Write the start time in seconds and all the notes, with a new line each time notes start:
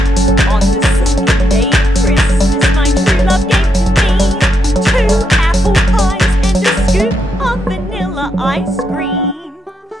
Already playing: C#4 A4 F#5 A5
0.06 F#1, closed hi-hat
0.16 F#1 F#3, open hi-hat
0.28 F#1 F#3, closed hi-hat
0.39 F#3, kick, clap, closed hi-hat
0.50 F#1 F#3, closed hi-hat
0.61 F#1 G3, open hi-hat
0.73 closed hi-hat
0.84 F#3, kick, clap, closed hi-hat
0.95 F#1, closed hi-hat
1.06 F#1 D4, open hi-hat
1.12 closed hi-hat
1.17 F#3, closed hi-hat
1.28 F#3, kick, clap, closed hi-hat
1.40 F#1 F#3, closed hi-hat
1.51 F#1 G3, open hi-hat
1.62 closed hi-hat
1.73 F#3, kick, clap, closed hi-hat
1.85 F#1, closed hi-hat
1.96 F#1 F#3, open hi-hat
2.07 F#1 F#3, closed hi-hat
2.18 F#3, kick, clap, closed hi-hat
2.30 F#1 F#3, closed hi-hat
2.40 F#1 G3, open hi-hat
2.52 closed hi-hat
2.63 F#3, kick, clap, closed hi-hat
2.74 F#1, closed hi-hat
2.85 F#1 D4, open hi-hat
2.91 closed hi-hat
2.97 F#3, open hi-hat
3.08 F#3, kick, clap, closed hi-hat
3.19 F#1 F#3, closed hi-hat
3.30 F#1 G3, open hi-hat
3.42 closed hi-hat
3.52 F#3, kick, clap, closed hi-hat
3.64 F#1, closed hi-hat
3.75 F#1 F#3, open hi-hat
3.86 F#1 F#3, closed hi-hat
3.97 F#3, kick, clap, closed hi-hat
4.09 F#1 F#3, closed hi-hat
4.20 F#1 G3, open hi-hat
4.31 closed hi-hat
4.42 F#3, kick, clap, closed hi-hat
4.53 F#1, closed hi-hat
4.64 F#1 D4, open hi-hat
4.70 closed hi-hat
4.76 F#3, closed hi-hat
4.87 F#3, kick, clap, closed hi-hat
4.98 F#1 F#3, closed hi-hat
5.09 F#1 G3, open hi-hat
5.21 closed hi-hat
5.31 F#3, kick, clap, closed hi-hat
5.43 F#1, closed hi-hat
5.54 F#1 F#3, open hi-hat
5.65 F#1 F#3, closed hi-hat
5.76 F#3, kick, clap, closed hi-hat
5.88 F#1 F#3, closed hi-hat
5.99 F#1 G3, open hi-hat
6.10 closed hi-hat
6.21 F#3, kick, clap, closed hi-hat
6.32 F#1, closed hi-hat
6.43 F#1 F#3, open hi-hat
6.49 closed hi-hat
6.55 F#3, open hi-hat
6.66 E3, clap, closed hi-hat
6.77 F#1 G3, closed hi-hat
6.88 F#1 F#3, open hi-hat
7.00 A3, closed hi-hat
7.11 F#3 C#4, impact
7.33 F#3
7.42 F#3 A4
7.55 F#3
7.60 F#5
7.67 F#3, cross-stick
7.78 G3 A5
8.00 F#3
8.23 D4
8.34 F#3
8.45 F#3
8.56 F#3
8.67 G3
8.79 cross-stick
8.90 F#3
9.12 F#3
9.24 F#3